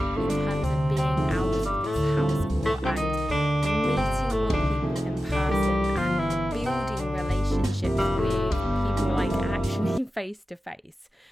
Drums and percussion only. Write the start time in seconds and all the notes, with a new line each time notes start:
0.30 closed hi-hat
0.51 open hi-hat
0.64 open hi-hat
0.97 cross-stick, closed hi-hat
1.17 open hi-hat
1.31 open hi-hat
1.51 snare
1.63 closed hi-hat
1.84 open hi-hat
1.96 open hi-hat
2.29 cross-stick, closed hi-hat
2.50 kick, open hi-hat
2.63 open hi-hat
2.96 closed hi-hat
3.17 open hi-hat
3.30 open hi-hat
3.62 cross-stick, closed hi-hat
3.84 open hi-hat
3.97 open hi-hat
4.30 closed hi-hat
4.50 kick, ride
4.96 cross-stick, closed hi-hat
5.17 open hi-hat
5.30 open hi-hat
5.63 closed hi-hat
5.84 open hi-hat
5.96 open hi-hat
6.30 cross-stick, closed hi-hat
6.51 open hi-hat
6.64 open hi-hat
6.97 closed hi-hat
7.18 open hi-hat
7.31 open hi-hat
7.64 cross-stick, snare, closed hi-hat
7.84 kick, open hi-hat
7.97 open hi-hat
8.30 closed hi-hat
8.51 kick, ride
8.97 cross-stick, closed hi-hat
9.18 open hi-hat
9.30 open hi-hat
9.64 closed hi-hat